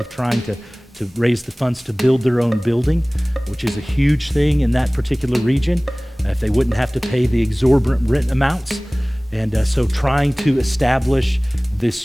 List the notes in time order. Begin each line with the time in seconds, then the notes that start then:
0.00 cross-stick
0.11 closed hi-hat
0.18 closed hi-hat
0.25 closed hi-hat
0.31 finger snap, snare, closed hi-hat
0.53 closed hi-hat
0.74 closed hi-hat
0.95 open hi-hat
1.16 closed hi-hat
1.37 closed hi-hat
1.44 closed hi-hat
1.51 closed hi-hat
1.57 closed hi-hat
1.79 closed hi-hat, open hi-hat
1.89 closed hi-hat
1.99 finger snap, snare, closed hi-hat
2.21 closed hi-hat
2.41 closed hi-hat
2.52 cross-stick
2.63 closed hi-hat
2.84 kick, closed hi-hat
3.05 closed hi-hat
3.12 kick, closed hi-hat
3.19 closed hi-hat
3.25 closed hi-hat
3.36 cross-stick
3.46 closed hi-hat
3.53 closed hi-hat
3.60 closed hi-hat
3.67 finger snap, snare, closed hi-hat
3.89 kick, closed hi-hat
4.09 closed hi-hat
4.30 kick, open hi-hat
4.51 kick, closed hi-hat
4.72 closed hi-hat
4.79 kick, closed hi-hat
4.86 closed hi-hat
4.93 closed hi-hat
5.14 closed hi-hat
5.21 closed hi-hat
5.28 closed hi-hat
5.35 finger snap, snare, closed hi-hat
5.56 kick, closed hi-hat
5.77 closed hi-hat
5.88 cross-stick
5.98 closed hi-hat
6.19 kick, closed hi-hat
6.40 closed hi-hat
6.47 kick, closed hi-hat
6.54 closed hi-hat
6.61 closed hi-hat
6.72 cross-stick
6.82 closed hi-hat
6.89 closed hi-hat
6.96 closed hi-hat
7.03 finger snap, snare, closed hi-hat
7.24 kick, closed hi-hat
7.45 closed hi-hat
7.66 kick, open hi-hat
7.87 kick, closed hi-hat
8.08 closed hi-hat
8.15 kick, closed hi-hat
8.22 closed hi-hat
8.29 closed hi-hat
8.50 closed hi-hat, open hi-hat
8.60 closed hi-hat
8.71 finger snap, snare, closed hi-hat
8.92 kick, closed hi-hat
9.55 kick, closed hi-hat, crash
9.76 closed hi-hat
9.83 kick, closed hi-hat
9.90 closed hi-hat
9.97 closed hi-hat
10.07 cross-stick
10.18 closed hi-hat
10.25 closed hi-hat
10.32 closed hi-hat
10.38 finger snap, snare, closed hi-hat
10.60 kick, closed hi-hat
10.81 closed hi-hat
11.02 kick, open hi-hat
11.23 kick, closed hi-hat
11.44 closed hi-hat
11.51 kick, closed hi-hat
11.58 closed hi-hat
11.64 closed hi-hat